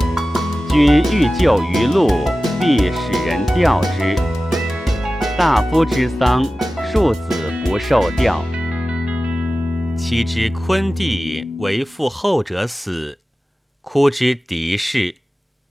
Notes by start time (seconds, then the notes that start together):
0.00 E2 G#4 B4 C#5 B5, kick, ride
0.17 C#6, ride
0.35 E3 G#3 B3 E4 G#4 B4 E5 C#6, snare, ride
0.52 ride
0.70 B1 B2 G#4 B4 E5 B5, kick, ride
0.87 F#5, kick, ride
1.04 E3 G#3 B3 E4 G#4 B4 C#5, snare, ride
1.22 G#5, ride
1.39 E2 G#4 B4 E5, kick, ride
1.57 B5, ride
1.73 E3 G#3 B3 E4 G#4 B4 E5 B5, snare, ride
1.92 ride
2.08 B1 B2 G#4 B4 F#5 G#5, kick, ride
2.26 E5, kick, ride
2.43 E3 G#3 B3 E4 G#4 B4 D#5, snare, ride
2.60 F#5, ride
2.78 B1 B2 F#4 B4 D#5 E5, kick, ride
2.96 B5, ride
3.00 D#5
3.13 F#3 B3 D#4 F#4 B4 D#5 B5, snare, ride
3.30 D#4 F#4 G#5, ride
3.48 F#2 F#4 B4 F#5, kick, ride
3.65 kick, ride
3.82 F#3 B3 D#4 F#4 B4 D#5 F#5, snare, ride
4.00 E5, ride
4.17 E2 G#4 B4 E5, kick, ride
4.35 ride
4.52 E3 G#3 B3 E4 G#4 B4 E5, snare, ride
4.69 C#5, ride
4.87 G#1 G#2 G#4 B4 C#5 E5, kick, snare
5.03 C#5 G#5
5.20 A1 A2 G#4 B4 D#5 E5 F#5, snare
5.39 snare
5.55 B1 B2 F#5, kick, closed hi-hat
5.72 B5, closed hi-hat
5.91 F#3 B3 D#4 F#4, snare, closed hi-hat
6.24 C#2 F#2 G#5, kick, closed hi-hat
6.43 closed hi-hat
6.59 D#2 F#3 B3 D#4 F#4 F#5, snare, closed hi-hat
6.77 D#4 F#4 E5
6.96 E2, kick, closed hi-hat
7.13 closed hi-hat
7.31 E3 G#3 B3 E4, snare, closed hi-hat
7.48 B3 E4 F#4
7.65 B1 B2 E4, kick, closed hi-hat
7.83 G#4, closed hi-hat
8.01 E3 G#3 B3 E4, snare
8.17 E2 B2 E3 G#3 B3 E4 E5, kick, crash
8.54 B4
8.72 G#4
8.89 B4
9.08 G#4
9.24 E4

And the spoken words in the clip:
君欲救于路，必使人钓之。大夫之丧，庶子不受钓。妻之昆弟为父后者死，哭之敌视。